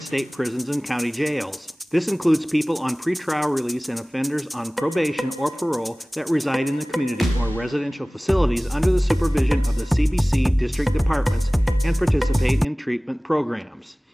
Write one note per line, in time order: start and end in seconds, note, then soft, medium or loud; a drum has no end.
0.06 shaker soft
0.18 shaker medium
0.32 shaker soft
0.45 shaker medium
0.60 shaker medium
0.73 shaker medium
0.86 shaker medium
0.99 shaker medium
1.14 shaker medium
1.26 shaker medium
1.41 shaker medium
1.53 shaker medium
1.68 shaker medium
1.81 shaker medium
2.08 shaker medium
2.22 shaker soft
2.34 shaker medium
2.49 shaker soft
2.61 shaker medium
2.76 shaker medium
2.89 shaker medium
3.02 shaker soft
3.15 shaker medium
3.30 shaker medium
3.42 shaker medium
3.57 shaker medium
3.69 shaker medium
3.84 shaker medium
3.97 shaker medium
4.24 shaker loud
4.38 shaker soft
4.51 shaker medium
4.65 shaker soft
4.78 cross-stick medium
4.78 shaker medium
4.92 shaker medium
5.05 shaker medium
5.18 cross-stick medium
5.18 shaker soft
5.32 shaker medium
5.46 shaker medium
5.59 shaker medium
5.73 shaker medium
5.86 shaker medium
6.00 shaker medium
6.13 shaker medium
6.27 shaker medium
6.40 shaker medium
6.54 cross-stick medium
6.54 shaker soft
6.67 shaker medium
6.81 shaker soft
6.94 cross-stick medium
6.94 shaker medium
7.08 shaker medium
7.21 kick loud
7.21 snare medium
8.29 9.06 F1 loud
8.29 kick loud
8.29 shaker medium
8.57 open hi-hat medium
8.57 shaker loud
8.71 shaker medium
8.83 kick loud
8.83 shaker medium
8.97 shaker soft
9.10 9.34 F1 loud
9.10 cross-stick loud
9.10 open hi-hat soft
9.10 shaker medium
9.24 shaker medium
9.37 kick loud
9.37 shaker medium
9.51 kick loud
9.51 cross-stick loud
9.51 shaker medium
9.64 open hi-hat medium
9.64 shaker loud
9.79 shaker medium
9.91 10.15 A1 medium
9.91 kick medium
9.91 shaker medium
10.06 shaker medium
10.18 10.31 F1 medium
10.18 open hi-hat medium
10.18 shaker medium
10.33 10.44 G1 loud
10.33 shaker medium
10.45 10.81 F1 loud
10.45 kick loud
10.45 shaker medium
10.73 open hi-hat medium
10.73 shaker loud
10.86 11.21 F1 loud
10.86 cross-stick medium
10.86 shaker medium
10.99 kick loud
10.99 shaker medium
11.13 shaker medium
11.26 11.82 F1 loud
11.26 cross-stick medium
11.26 open hi-hat medium
11.26 shaker medium
11.41 shaker medium
11.54 kick loud
11.54 shaker medium
11.67 kick loud
11.67 cross-stick medium
11.67 shaker medium
11.80 12.04 G1 medium
11.80 open hi-hat medium
11.80 shaker medium
11.95 shaker medium
12.07 12.31 F1 loud
12.07 kick medium
12.07 shaker medium
12.22 cross-stick loud
12.22 shaker medium
12.34 12.47 F1 loud
12.34 open hi-hat medium
12.34 shaker medium
12.49 12.60 G1 medium
12.49 shaker medium
12.62 12.65 A#1 loud
12.62 kick loud
12.62 shaker medium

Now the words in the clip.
state prisons and county jails. This includes people on pretrial release and offenders on probation or parole that reside in the community or residential facilities under the supervision of the CBC district departments and participate in treatment programs.